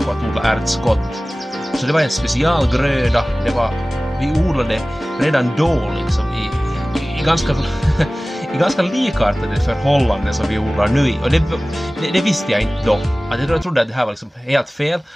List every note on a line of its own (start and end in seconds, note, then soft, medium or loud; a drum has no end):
0.00 0.38 D2 loud
0.00 0.17 G3 medium
0.00 0.17 A#3 medium
0.00 0.40 A#3 medium
0.00 0.17 D4 medium
0.00 0.17 F4 medium
0.00 0.45 G4 loud
0.00 13.62 G4 medium
0.00 0.18 A4 medium
0.00 0.40 F5 medium
0.00 0.40 A5 medium
0.00 snare loud
0.00 closed hi-hat medium
0.22 0.40 G3 medium
0.22 0.42 A#3 medium
0.22 0.40 A#3 medium
0.22 0.40 D4 medium
0.22 0.43 F4 medium
0.22 0.41 F4 medium
0.22 0.43 G4 medium
0.22 0.44 A4 loud
0.22 0.41 A4 medium
0.43 0.80 A#1 medium
0.43 0.82 G3 medium
0.43 1.32 A#3 loud
0.43 0.96 C4 loud
0.43 0.82 C4 medium
0.43 0.96 D4 medium
0.43 0.82 D4 medium
0.43 0.82 F4 medium
0.43 0.96 G4 medium
0.43 0.82 A#4 loud
0.43 0.96 A#4 loud
0.43 7.79 C5 medium
0.43 7.79 D5 medium
0.43 7.79 G5 medium
0.43 closed hi-hat medium
0.87 1.06 A#1 loud
0.87 1.47 G3 medium
0.87 1.48 C4 medium
0.87 1.48 D4 medium
0.87 1.48 F4 medium
0.87 1.48 A#4 medium
0.87 kick loud
0.87 closed hi-hat medium
1.09 1.41 C4 loud
1.09 1.42 D4 loud
1.09 1.42 G4 loud
1.09 1.42 A#4 loud
1.31 1.91 C4 loud
1.31 closed hi-hat medium
1.53 2.34 G3 loud
1.53 2.34 C4 medium
1.53 2.35 D4 medium
1.53 2.35 F4 medium
1.53 2.35 A#4 loud
1.74 muted clean electric guitar stroke soft
1.74 snare loud
1.74 closed hi-hat loud
1.96 2.28 C4 medium
1.96 2.29 D4 medium
1.96 2.29 G4 medium
1.96 2.29 A#4 loud
2.16 3.21 A#1 medium
2.16 2.34 D4 loud
2.16 closed hi-hat medium
2.40 2.99 G3 medium
2.40 2.99 C4 medium
2.40 3.00 D4 medium
2.40 3.00 F4 medium
2.40 3.00 A#4 loud
2.60 3.49 D4 loud
2.60 muted clean electric guitar stroke soft
2.60 kick loud
2.60 closed hi-hat medium
3.04 3.37 C4 loud
3.04 3.37 D4 loud
3.04 3.38 G4 loud
3.04 3.38 A#4 loud
3.04 kick loud
3.04 closed hi-hat medium
3.26 4.95 F1 loud
3.26 3.65 G3 medium
3.26 3.65 C4 medium
3.26 3.65 D4 medium
3.26 3.65 F4 medium
3.26 3.65 A#4 medium
3.48 3.90 C4 loud
3.48 snare loud
3.48 closed hi-hat medium
3.69 3.88 G3 medium
3.69 4.13 C4 medium
3.69 3.88 C4 medium
3.69 4.14 D4 medium
3.69 3.88 D4 medium
3.69 3.88 F4 medium
3.69 4.14 G4 medium
3.69 4.14 A#4 loud
3.69 3.89 A#4 medium
3.91 4.30 G3 medium
3.91 4.37 C4 medium
3.91 4.30 C4 medium
3.91 4.30 D4 medium
3.91 4.30 F4 medium
3.91 4.30 A#4 loud
3.91 closed hi-hat medium
4.34 4.95 G3 medium
4.34 4.95 C4 medium
4.34 4.95 D4 medium
4.34 4.80 D4 loud
4.34 4.96 F4 medium
4.34 4.96 A#4 medium
4.34 kick loud
4.34 closed hi-hat medium
4.57 4.89 C4 loud
4.57 4.89 D4 loud
4.57 4.90 G4 loud
4.57 4.90 A#4 loud
4.78 5.65 F4 loud
4.78 closed hi-hat medium
5.00 5.82 G3 loud
5.00 5.82 C4 medium
5.00 5.82 D4 medium
5.00 5.82 F4 medium
5.00 5.83 A#4 loud
5.00 snare soft
5.21 muted clean electric guitar stroke soft
5.21 snare loud
5.21 closed hi-hat medium
5.44 5.76 C4 medium
5.44 5.76 D4 medium
5.44 5.77 G4 medium
5.44 5.77 A#4 loud
5.65 6.46 A#1 medium
5.65 6.11 F4 loud
5.65 kick medium
5.65 closed hi-hat medium
5.87 6.47 G3 medium
5.87 6.47 C4 medium
5.87 6.47 D4 medium
5.87 6.47 F4 medium
5.87 6.48 A#4 loud
6.08 7.13 G4 loud
6.08 muted clean electric guitar stroke soft
6.08 kick loud
6.08 closed hi-hat medium
6.51 7.33 A#1 loud
6.51 6.85 C4 loud
6.51 6.85 D4 loud
6.51 6.85 G4 loud
6.51 6.86 A4 loud
6.51 6.93 D5 medium
6.51 kick medium
6.51 closed hi-hat medium
6.74 7.13 G3 medium
6.74 7.13 A#3 medium
6.74 7.13 C4 medium
6.74 7.13 D4 medium
6.74 7.13 F4 medium
6.95 7.36 F5 medium
6.95 snare loud
6.95 closed hi-hat medium
7.17 7.36 G3 medium
7.17 7.61 C4 medium
7.17 7.36 C4 medium
7.17 7.61 D4 medium
7.17 7.36 D4 medium
7.17 7.36 F4 medium
7.17 7.62 G4 medium
7.17 7.62 A#4 loud
7.17 7.36 A#4 medium
7.39 7.75 F1 medium
7.39 7.77 G3 medium
7.39 8.28 A#3 loud
7.39 7.78 A#3 loud
7.39 7.77 C4 medium
7.39 7.78 D4 medium
7.39 7.78 F4 medium
7.39 7.79 A#5 medium
7.39 closed hi-hat medium
7.82 8.01 G1 loud
7.82 8.43 G3 medium
7.82 8.43 A#3 medium
7.82 13.62 A#3 medium
7.82 8.43 D4 medium
7.82 8.43 F4 medium
7.82 8.44 A4 medium
7.82 13.62 F5 medium
7.82 11.28 A5 medium
7.82 kick loud
7.82 closed hi-hat medium
8.04 8.37 A#3 loud
8.04 8.37 F4 loud
8.04 8.37 G4 loud
8.04 8.38 A4 loud
8.26 8.71 C4 loud
8.26 closed hi-hat medium
8.48 9.30 G3 loud
8.48 9.30 A#3 medium
8.48 9.30 D4 medium
8.48 9.30 F4 medium
8.48 9.31 A4 loud
8.69 9.13 D4 loud
8.69 snare loud
8.69 closed hi-hat medium
8.92 9.24 A#3 medium
8.92 9.24 F4 medium
8.92 9.25 G4 medium
8.92 9.25 A4 loud
9.13 10.16 G1 medium
9.13 9.29 D4 loud
9.13 closed hi-hat medium
9.35 9.95 G3 medium
9.35 9.95 A#3 medium
9.35 9.95 D4 medium
9.35 9.95 F4 medium
9.35 9.95 A4 loud
9.56 10.40 C4 loud
9.56 kick loud
9.56 closed hi-hat medium
9.99 10.33 A#3 loud
9.99 10.33 F4 loud
9.99 10.33 G4 loud
9.99 10.34 A4 loud
9.99 kick loud
9.99 closed hi-hat medium
10.22 11.90 D2 loud
10.22 10.60 G3 medium
10.22 10.61 A#3 medium
10.22 10.61 D4 medium
10.22 10.61 F4 medium
10.22 10.61 A4 medium
10.43 10.89 C4 medium
10.43 snare loud
10.43 closed hi-hat medium
10.65 10.83 G3 medium
10.65 11.09 A#3 medium
10.65 10.83 A#3 medium
10.65 10.84 D4 medium
10.65 11.10 F4 medium
10.65 10.84 F4 medium
10.65 11.10 G4 medium
10.65 10.84 A4 medium
10.65 11.10 A4 loud
10.86 11.25 G3 medium
10.86 11.25 A#3 medium
10.86 11.25 D4 medium
10.86 11.48 D4 medium
10.86 11.26 F4 medium
10.86 11.26 A4 loud
10.86 closed hi-hat medium
11.30 11.91 G3 medium
11.30 11.91 A#3 medium
11.30 11.91 D4 medium
11.30 11.91 F4 medium
11.30 11.91 A4 medium
11.30 13.62 G5 loud
11.30 kick loud
11.30 closed hi-hat medium
11.52 11.85 A#3 loud
11.52 11.85 F4 loud
11.52 11.85 G4 loud
11.52 11.86 A4 loud
11.73 11.90 F4 loud
11.73 closed hi-hat medium
11.96 12.78 G3 loud
11.96 12.78 A#3 medium
11.96 12.78 D4 medium
11.96 12.78 F4 medium
11.96 12.78 A4 loud
11.96 snare soft
12.17 12.58 D4 loud
12.17 muted clean electric guitar stroke soft
12.17 snare loud
12.17 closed hi-hat medium
12.39 12.72 A#3 medium
12.39 12.72 F4 medium
12.39 12.72 G4 medium
12.39 12.73 A4 loud
12.61 13.42 G1 medium
12.61 13.06 D4 loud
12.61 closed hi-hat medium
12.82 13.42 G3 medium
12.82 13.43 A#3 medium
12.82 13.43 D4 medium
12.82 13.43 F4 medium
12.82 13.43 A4 loud
13.04 13.48 F4 loud
13.04 muted clean electric guitar stroke soft
13.04 kick loud
13.04 closed hi-hat medium
13.47 13.62 D2 loud
13.47 13.62 A#3 loud
13.47 13.62 F4 loud
13.47 13.62 G4 loud
13.47 13.62 A4 loud
13.47 kick medium
13.47 closed hi-hat medium